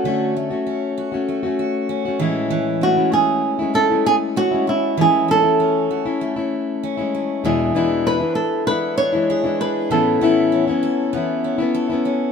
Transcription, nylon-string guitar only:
\new Staff \with { instrumentName = "Nylon-string guitar" } { \time 4/4 \key a \major \tempo 4 = 98 fis'8 r2. r8 | r8 fis'8 gis'4 a'8 gis'8 fis'8 e'8 | gis'8 a'2. r8 | gis'4 b'8 a'8 b'8 cis''4 b'8 |
a'2.~ a'8 r8 | }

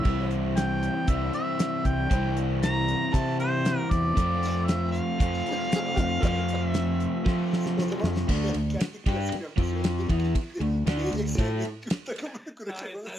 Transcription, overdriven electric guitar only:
\new Staff \with { instrumentName = "Overdriven electric guitar" } { \time 4/4 \key d \minor \tempo 4 = 116 <c e g c' e'>2 <c e g c' e'>2 | <c e g c' e'>2 <c e g c' e'>2 | <f a c' f'>2 <f a c' f'>2 | <f a c' f'>2 <f a c' f'>2 |
<d a d'>8 <d a>8 r8 <g d' g'>8 r8 <f c' f'>4 <e b e'>8 | r8 <d a>8 <d a d'>8 <d a>8 <a e' a'>8 r4. | }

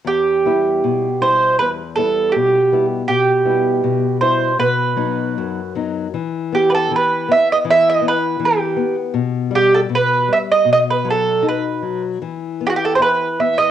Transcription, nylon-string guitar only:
\new Staff \with { instrumentName = "Nylon-string guitar" } { \clef bass \time 2/4 \key e \minor \tempo 4 = 79 e,8 <g b e'>8 b,8 <g e'>8 | e,8 <g b e'>8 b,8 <g b e'>8 | b,8 <g b e'>8 b,8 <g e'>8 | b,8 <fis b dis'>8 fis,8 <fis b dis'>8 |
e8 b8 e8 b8 | e8 b8 e8 b8 | b,8 g8 b,8 g8 | b,8 fis8 dis'8 fis8 |
e8 b8 e'8 b8 | }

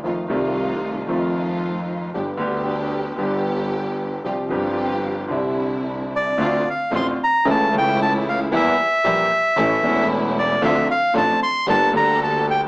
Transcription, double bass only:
\new Staff \with { instrumentName = "Double bass" } { \clef bass \time 4/4 \key f \major \tempo 4 = 114 f,8 c,4. f,2 | g,,8 d,4. g,,2 | c,8 g,,4. c,2 | \key d \minor d,8 r8 a,,8 r8 cis,8 cis,4. |
e,8 r8 bes,,8 r8 a,,8 e,,4. | d,8 r8 a,,8 r8 g,,8 d,4. | }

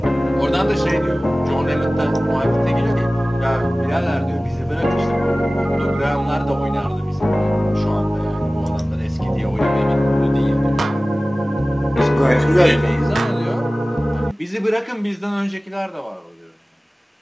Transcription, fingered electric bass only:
\new Staff \with { instrumentName = "Fingered electric bass" } { \clef bass \time 6/8 \key des \major \tempo 4. = 50 des,4. f,,4 a,,8 | bes,,4. f,4 f,,8 | ges,,4. des,4 g,,8 | aes,,4. ees,4 c,8 |
des,4. aes,4 des,8 | d,4. bes,4 d,8 | }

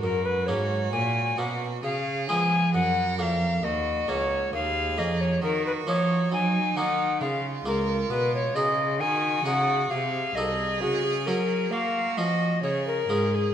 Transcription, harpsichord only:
<<
  \new Staff \with { instrumentName = "Harpsichord" } { \time 3/4 \key ges \major \tempo 4 = 67 r8 <bes des'>4 <bes des'>8 r8 <aes ces' des'>8 | r8 <bes des'>8 r8 <bes des'>8 r8 <bes des'>8 | \key fis \major r8 <ais dis'>4 <ais dis'>8 r8 <ais eis'>8 | r8 <dis' gis'>4 <dis' gis'>8 r8 <ees' a'>8 |
r8 <cis' fis'>4 <cis' fis'>8 r8 <gis cis' eis'>8 | }
  \new Staff \with { instrumentName = "Harpsichord" } { \clef bass \time 3/4 \key ges \major ges,8 aes,8 bes,8 ces8 des8 f8 | ges,8 f,8 ees,8 des,8 ees,8 f,8 | \key fis \major dis8 eis8 fis8 dis8 cis8 cis,8 | b,8 cis8 dis8 cis8 c8 c,8 |
cis8 fis8 ais8 eis8 cis8 gis,8 | }
>>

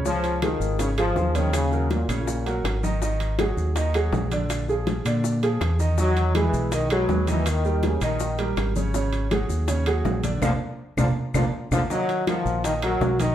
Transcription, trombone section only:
\new Staff \with { instrumentName = "Trombone section" } { \clef bass \time 4/4 \key ees \minor \tempo 4 = 162 f4 ees4 des8 f4 ees8 | des4 bes,8 bes,4. r4 | r1 | r1 |
ges4 e4 dis8 ges4 e8 | ees4 des8 ees4. r4 | r1 | <bes, d f>8 r4 <bes, d f>8 r8 <bes, d f>8 r8 <bes, d f>8 |
ges4 f4 ees8 ges4 ees8 | }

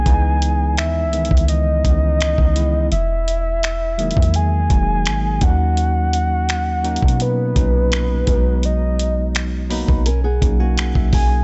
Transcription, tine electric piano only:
<<
  \new Staff \with { instrumentName = "Tine electric piano" } { \time 4/4 \key cis \dorian \tempo 4 = 84 r1 | r1 | r1 | r4. b''8 gis''16 fis''8 gis''16 fis''16 e''8. | }
  \new Staff \with { instrumentName = "Tine electric piano" } { \time 4/4 \key cis \dorian <e gis b dis'>4 r8 <dis e gis b>8 r8 <e gis b cis'>8 r8 <e gis b e'>8 | r4. <dis fis gis ais>8 r8 <fis gis ais dis'>4 <fis ais cis' dis'>8~ | <fis ais cis' dis'>4 r8 <fis ais cis' dis'>8 r8 <ais, fis cis' dis'>8 r8 <fis gis b cis' dis'>8~ | <fis gis b cis' dis'>4 r8 <fis ais b dis'>8 r8 <fis ais cis' dis'>4 r8 | }
>>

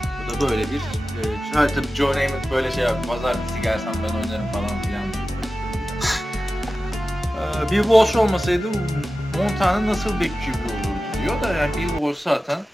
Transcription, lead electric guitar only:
\new Staff \with { instrumentName = "Lead electric guitar" } { \time 4/4 \key fis \phrygian \tempo 4 = 100 fis'8 g'4 r8 a'4. fis'8 | e'2.~ e'8 fis'8~ | fis'8 g'8 a'4 fis'4. eis'8~ | eis'4. r2 fis'8~ |
fis'8 g'8 a'8. g'8. a'4 a'8 | }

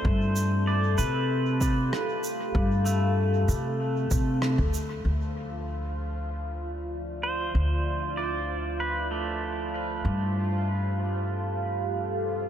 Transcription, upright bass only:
\new Staff \with { instrumentName = "Upright bass" } { \clef bass \time 4/4 \key d \dorian \tempo 4 = 96 g,4. c4. r4 | g,4. c4 c8. d,8. | d,1 | d,1 |
g,1 | }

